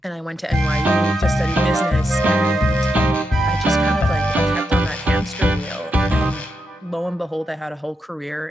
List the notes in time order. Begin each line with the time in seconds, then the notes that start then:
0.52 C2 G5 C6, bombo low, long guiro
0.85 G2 D#4 G4 C5 D#5 G5, bombo rim, high conga, short guiro
1.04 short guiro
1.21 C2 D#5 G5, bombo low, bombo rim, low conga, long guiro
1.56 C2 D#4 G4 C5 D#5, bombo rim, high conga, short guiro
1.73 D5 F5, short guiro
1.91 C2 C5 D#5, bombo low, low conga, long guiro
2.10 C5 D#5
2.25 G2 D#4 G4 C5, bombo rim, high conga, short guiro
2.45 short guiro
2.61 C2, bombo low, low conga, long guiro
2.95 C2 D#4 G4 C5, bombo low, bombo rim, high conga, low conga, short guiro
3.14 short guiro
3.31 G1 G5 B5, bombo low, long guiro
3.65 D2 D4 G4 B4 D5 G5, bombo rim, high conga, short guiro
3.84 high conga, short guiro
4.01 G1 D5 G5, bombo low, bombo rim, low conga, long guiro
4.35 G1 D4 G4 B4 D5, bombo rim, high conga, short guiro
4.55 D5 F5, short guiro
4.71 G1 D4 G4 B4 D5 G5, bombo low, high conga, long guiro
5.06 G1 D4 G4 B4 D5 G5, bombo low, high conga, long guiro
5.41 G1 D4 G4 B4 D5 G5, bombo low, high conga, long guiro
5.93 G1 D4 G4 B4 D5 G5, bombo low, high conga, long guiro
6.11 C2 D#4 G4 C5 D#6, bombo low, low conga, long guiro